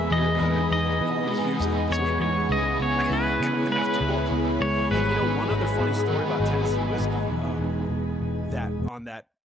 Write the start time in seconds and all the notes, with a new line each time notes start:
Already playing: G#3 B3 G#4 B4 E5 B5
0.10 E2 E3 G#3 B3 D#4 G#4 D#5 F#5
0.40 E2 B3 D#4 G#4
0.45 B3
0.70 E2 D#4 D#5
1.00 E3 B3
1.28 G#3
1.32 B3 D#4
1.38 G#4
1.60 E2 D#4
1.89 E2 B3 C#5
2.20 E2 G#3 C#5
2.49 C#2 C#3 G#3 B3 E4 G#4 C#5 D#5 B5
2.79 C#2 B3 E4 G#4 C#5
2.84 B3
3.10 C#2 E4 B4
3.39 C#3 B3
3.67 G#3
3.72 B3 E4 B4
3.78 G#4
3.99 C#2 E4
4.29 C#2 B3
4.60 C#2 G#3 C#5
4.89 G#1 G#2 D#3 F#3 B3 B4 D#5 F#5
4.93 D#4 G#4
5.20 G#1 B3 D#4 G#4
5.24 F#3
5.50 G#1 D#4
5.80 G#2 B3
6.08 D#3 F#3
6.12 B3 D#4
6.18 G#4
6.40 G#1 D#4
6.69 G#1 B3
7.00 G#1 F#3
7.30 E1 E3 G#4 D#5 G#5 B5
7.59 E1 G#3
7.89 E1 B3
8.20 E1 D#4
8.50 E1 G#3
8.80 E1 B3